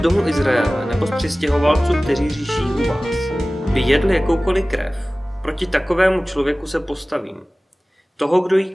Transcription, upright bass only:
0.09 0.37 F2 medium
0.38 0.65 G2 medium
0.66 0.92 A2 medium
0.93 1.20 G2 medium
1.21 1.47 F2 medium
1.48 1.74 D#2 medium
1.75 2.02 D2 medium
2.02 2.29 C2 medium
2.30 2.57 A1 medium
2.57 2.84 G1 medium
2.84 3.00 A#1 medium
3.01 muted upright bass stroke soft
3.12 3.38 C2 medium
3.39 3.66 D2 medium
3.67 7.00 G1 medium

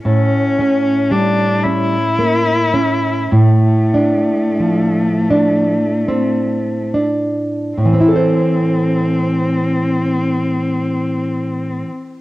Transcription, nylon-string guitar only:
0.05 3.27 A2 soft
0.59 1.43 C#4 soft
1.11 1.96 G3 soft
1.65 2.51 C#4 soft
2.19 2.73 A#3 soft
2.74 3.31 C#4 soft
3.32 7.74 A2 soft
3.94 5.01 D4 soft
4.60 5.75 F3 soft
5.30 6.58 D4 soft
6.08 6.94 C4 soft
6.94 7.77 D4 soft
7.78 11.82 A2 soft
7.85 11.90 E3 soft
7.93 11.98 C4 soft
8.01 8.15 E4 soft
8.08 12.13 A4 soft
8.16 12.20 C5 soft

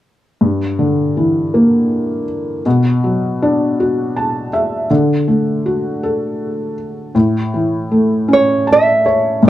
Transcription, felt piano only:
0.41 2.62 G2 soft
0.79 2.24 D3 soft
1.17 2.62 E3 soft
1.54 2.62 A#3 soft
2.66 4.86 B2 soft
3.04 4.49 F#3 soft
3.42 4.87 D4 soft
3.80 4.88 F#4 soft
4.16 4.50 A5 soft
4.53 4.88 E5 soft
4.91 7.12 D3 soft
5.28 6.74 A3 soft
5.66 7.12 F#4 soft
6.03 7.12 A4 soft
7.15 9.38 A2 soft
7.54 9.01 E3 soft
7.92 9.39 A3 soft
8.28 9.39 C#4 soft
8.67 9.02 A5 soft
9.06 9.40 C#5 soft
9.43 9.49 G2 soft

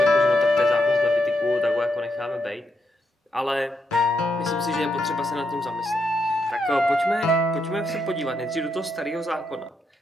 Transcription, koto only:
0.00 1.61 D3 medium
0.00 1.09 A3 soft
0.00 1.62 D4 soft
0.06 2.17 E4 soft
0.57 2.71 A4 soft
3.91 6.95 A#2 soft
4.18 6.21 F3 soft
4.46 6.47 A#3 soft
4.73 6.72 D4 soft
4.98 6.97 F4 soft
7.23 9.69 E3 soft

